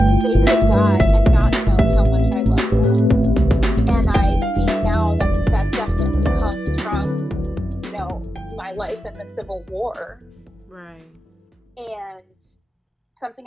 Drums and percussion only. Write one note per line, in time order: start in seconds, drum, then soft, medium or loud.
0.09 closed hi-hat medium
0.21 closed hi-hat medium
0.35 closed hi-hat soft
0.47 snare loud
0.47 closed hi-hat medium
0.61 closed hi-hat medium
0.73 closed hi-hat medium
0.88 closed hi-hat medium
1.00 kick medium
1.00 closed hi-hat medium
1.14 closed hi-hat soft
1.26 kick medium
1.26 closed hi-hat medium
1.41 closed hi-hat soft
1.52 snare loud
1.52 closed hi-hat medium
1.66 closed hi-hat medium
1.79 kick loud
1.79 closed hi-hat medium
1.93 closed hi-hat soft
2.05 closed hi-hat medium
2.20 closed hi-hat medium
2.32 closed hi-hat medium
2.46 closed hi-hat medium
2.58 snare loud
2.58 closed hi-hat medium
2.72 closed hi-hat soft
2.83 open hi-hat medium
2.98 closed hi-hat medium
3.10 kick medium
3.10 closed hi-hat medium
3.24 closed hi-hat soft
3.36 kick medium
3.36 snare soft
3.36 closed hi-hat medium
3.51 kick loud
3.51 snare soft
3.51 closed hi-hat soft
3.62 snare loud
3.62 closed hi-hat medium
3.77 snare soft
3.77 closed hi-hat medium
3.89 kick medium
3.89 open hi-hat medium
4.03 closed hi-hat soft
4.15 kick loud
4.15 closed hi-hat medium
4.29 closed hi-hat soft
4.42 closed hi-hat medium
4.56 closed hi-hat soft
4.68 snare loud
4.68 closed hi-hat medium
4.82 closed hi-hat medium
4.93 closed hi-hat medium
5.08 closed hi-hat soft
5.20 kick medium
5.20 closed hi-hat medium
5.34 closed hi-hat soft
5.47 kick medium
5.47 closed hi-hat medium
5.61 closed hi-hat medium
5.73 snare loud
5.73 closed hi-hat loud
5.86 closed hi-hat soft
5.99 closed hi-hat medium
6.13 closed hi-hat soft
6.25 kick loud
6.25 closed hi-hat medium
6.40 closed hi-hat medium
6.52 closed hi-hat medium
6.66 closed hi-hat medium
6.78 snare loud
6.78 closed hi-hat medium
6.92 closed hi-hat medium
7.04 closed hi-hat medium
7.18 closed hi-hat soft
7.31 kick medium
7.31 closed hi-hat medium
7.45 closed hi-hat soft
7.57 kick medium
7.57 closed hi-hat medium
7.71 closed hi-hat medium
7.83 snare loud
7.83 closed hi-hat medium
7.97 closed hi-hat soft
8.10 kick medium
8.10 closed hi-hat medium
8.24 closed hi-hat medium
8.36 closed hi-hat medium
8.51 closed hi-hat medium
8.63 closed hi-hat medium
8.77 closed hi-hat soft
8.89 snare loud
8.89 closed hi-hat medium
9.03 closed hi-hat medium
9.15 closed hi-hat medium
9.29 closed hi-hat medium
9.41 kick medium
9.41 closed hi-hat medium
9.56 closed hi-hat soft
9.68 kick medium
9.68 closed hi-hat medium
9.82 closed hi-hat medium
9.94 snare loud
9.94 closed hi-hat medium
10.08 closed hi-hat medium
10.20 closed hi-hat medium
10.35 closed hi-hat soft
10.47 kick loud
10.47 closed hi-hat medium
10.61 closed hi-hat medium
10.73 closed hi-hat medium
10.88 closed hi-hat soft
10.99 snare loud
10.99 closed hi-hat medium
11.14 closed hi-hat medium
11.25 open hi-hat medium
11.40 closed hi-hat medium
11.52 kick medium
11.52 snare medium
11.52 closed hi-hat medium
11.66 closed hi-hat soft
11.78 closed hi-hat medium
11.78 high tom medium
11.92 closed hi-hat medium
11.92 high tom medium
12.04 closed hi-hat medium
12.04 mid tom medium
12.18 closed hi-hat medium
12.30 floor tom medium
12.30 open hi-hat medium
12.45 closed hi-hat soft
12.45 floor tom medium